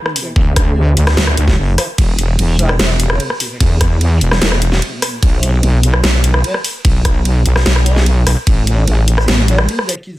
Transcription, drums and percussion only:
0.06 cross-stick medium
0.16 open hi-hat loud
0.36 kick loud
0.56 kick loud
0.56 cross-stick medium
0.56 closed hi-hat medium
0.97 closed hi-hat medium
1.07 cross-stick medium
1.07 snare soft
1.07 closed hi-hat soft
1.17 snare loud
1.27 cross-stick medium
1.37 closed hi-hat medium
1.48 kick medium
1.48 snare soft
1.78 cross-stick medium
1.78 open hi-hat loud
1.98 kick loud
1.98 ride medium
2.19 closed hi-hat medium
2.39 ride soft
2.59 closed hi-hat medium
2.69 cross-stick medium
2.79 snare loud
2.79 ride medium
3.00 closed hi-hat medium
3.10 cross-stick medium
3.20 ride soft
3.30 cross-stick soft
3.40 open hi-hat loud
3.60 kick loud
3.60 ride medium
3.81 kick loud
3.81 cross-stick medium
3.81 closed hi-hat medium
4.01 ride soft
4.21 closed hi-hat medium
4.31 cross-stick medium
4.31 snare soft
4.42 snare loud
4.42 ride medium
4.52 cross-stick medium
4.62 closed hi-hat medium
4.72 snare soft
4.82 ride soft
5.02 cross-stick medium
5.02 open hi-hat loud
5.23 kick loud
5.23 ride medium
5.43 closed hi-hat medium
5.63 ride soft
5.83 closed hi-hat medium
5.94 cross-stick medium
6.04 snare loud
6.04 ride medium
6.24 closed hi-hat medium
6.34 cross-stick medium
6.44 ride soft
6.54 cross-stick medium
6.64 open hi-hat medium
6.85 kick loud
6.85 ride medium
7.05 kick loud
7.05 cross-stick medium
7.05 closed hi-hat medium
7.25 ride soft
7.46 closed hi-hat medium
7.56 cross-stick medium
7.56 snare soft
7.66 snare loud
7.66 ride medium
7.76 cross-stick medium
7.86 closed hi-hat medium
7.96 snare soft
8.06 ride soft
8.27 cross-stick medium
8.27 open hi-hat medium
8.47 kick loud
8.47 ride medium
8.67 closed hi-hat medium
8.88 ride soft
9.08 closed hi-hat medium
9.18 cross-stick medium
9.28 snare loud
9.28 ride medium
9.48 closed hi-hat medium
9.58 cross-stick medium
9.69 ride soft
9.79 cross-stick medium
9.89 open hi-hat loud

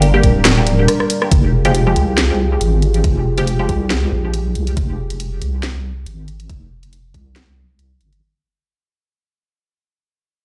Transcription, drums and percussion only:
0.02 closed hi-hat medium
0.23 kick medium
0.23 closed hi-hat medium
0.45 snare loud
0.45 clap medium
0.45 closed hi-hat medium
0.67 closed hi-hat medium
0.88 cross-stick medium
0.88 closed hi-hat medium
1.00 cross-stick medium
1.10 open hi-hat loud
1.22 cross-stick medium
1.31 kick loud
1.31 closed hi-hat medium
1.65 closed hi-hat medium
1.75 closed hi-hat medium
1.96 closed hi-hat medium
2.18 snare loud
2.18 closed hi-hat medium
2.61 closed hi-hat medium
2.82 closed hi-hat medium
2.94 closed hi-hat medium
3.04 kick loud
3.04 closed hi-hat medium
3.38 closed hi-hat medium
3.47 closed hi-hat medium
3.69 kick medium
3.69 closed hi-hat medium
3.90 snare loud
3.90 closed hi-hat medium
4.34 closed hi-hat medium
4.55 closed hi-hat soft
4.67 closed hi-hat soft
4.77 kick loud
4.77 closed hi-hat medium
5.10 closed hi-hat medium
5.20 closed hi-hat medium
5.42 closed hi-hat medium
5.63 snare loud
5.63 closed hi-hat medium
6.06 closed hi-hat medium
6.28 closed hi-hat soft
6.40 closed hi-hat soft
6.50 kick loud
6.50 closed hi-hat medium
6.83 closed hi-hat soft
6.93 closed hi-hat medium
7.14 kick medium
7.14 closed hi-hat soft
7.36 snare loud
7.36 closed hi-hat medium
7.79 closed hi-hat medium
8.01 closed hi-hat soft
8.13 closed hi-hat soft

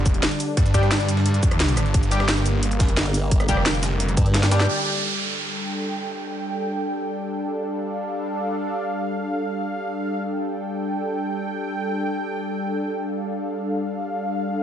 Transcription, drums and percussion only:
0.06 kick loud
0.06 closed hi-hat medium
0.06 shaker medium
0.14 closed hi-hat soft
0.23 snare loud
0.23 closed hi-hat medium
0.31 closed hi-hat soft
0.40 closed hi-hat medium
0.40 open hi-hat medium
0.40 shaker medium
0.57 kick loud
0.57 closed hi-hat medium
0.66 closed hi-hat soft
0.66 shaker soft
0.74 kick medium
0.74 closed hi-hat medium
0.74 shaker medium
0.83 cross-stick soft
0.83 closed hi-hat soft
0.91 snare loud
0.91 closed hi-hat medium
1.00 closed hi-hat soft
1.00 shaker soft
1.09 closed hi-hat medium
1.09 shaker medium
1.17 snare medium
1.26 closed hi-hat medium
1.34 closed hi-hat soft
1.34 shaker soft
1.43 kick loud
1.43 closed hi-hat medium
1.43 shaker medium
1.51 cross-stick soft
1.51 closed hi-hat soft
1.60 snare loud
1.60 closed hi-hat medium
1.69 closed hi-hat soft
1.69 shaker soft
1.77 cross-stick soft
1.77 closed hi-hat medium
1.77 shaker medium
1.86 closed hi-hat soft
1.94 kick loud
1.94 closed hi-hat medium
2.03 closed hi-hat soft
2.03 shaker soft
2.11 closed hi-hat medium
2.11 shaker medium
2.20 cross-stick soft
2.20 snare medium
2.28 snare loud
2.28 closed hi-hat medium
2.37 shaker soft
2.46 closed hi-hat medium
2.46 shaker medium
2.63 closed hi-hat medium
2.71 closed hi-hat soft
2.71 shaker soft
2.80 kick loud
2.80 snare loud
2.80 closed hi-hat medium
2.80 shaker medium
2.88 closed hi-hat soft
2.97 snare loud
2.97 closed hi-hat medium
3.06 closed hi-hat soft
3.14 closed hi-hat medium
3.14 open hi-hat medium
3.14 shaker medium
3.31 kick loud
3.31 closed hi-hat medium
3.31 closed hi-hat loud
3.40 cross-stick medium
3.40 closed hi-hat soft
3.40 shaker soft
3.49 kick medium
3.49 closed hi-hat medium
3.49 shaker medium
3.57 cross-stick soft
3.66 snare loud
3.66 closed hi-hat medium
3.66 closed hi-hat loud
3.74 shaker soft
3.83 snare loud
3.83 closed hi-hat medium
3.83 shaker medium
4.00 closed hi-hat loud
4.00 closed hi-hat medium
4.09 closed hi-hat soft
4.09 shaker soft
4.17 kick loud
4.17 closed hi-hat medium
4.17 shaker medium
4.26 closed hi-hat soft
4.34 snare medium
4.34 snare loud
4.34 closed hi-hat medium
4.34 closed hi-hat loud
4.43 snare loud
4.43 snare medium
4.43 closed hi-hat medium
4.43 closed hi-hat soft
4.43 shaker soft
4.51 snare loud
4.51 closed hi-hat medium
4.51 shaker medium
4.60 snare medium
4.60 closed hi-hat soft

